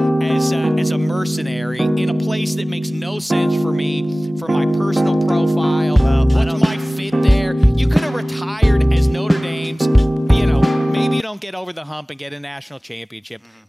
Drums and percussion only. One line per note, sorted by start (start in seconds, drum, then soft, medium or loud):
5.96 kick loud
5.96 closed hi-hat medium
6.30 closed hi-hat medium
6.63 snare loud
6.63 clap medium
6.63 closed hi-hat medium
7.28 kick loud
7.28 closed hi-hat medium
7.63 kick loud
7.96 snare loud
7.96 clap medium
7.96 closed hi-hat medium
8.63 kick loud
8.63 closed hi-hat medium
8.96 closed hi-hat medium
9.30 snare loud
9.30 clap medium
9.30 closed hi-hat medium
9.64 closed hi-hat soft
9.95 kick loud
9.95 closed hi-hat medium
10.30 kick loud
10.63 snare loud
10.63 clap loud
10.63 closed hi-hat medium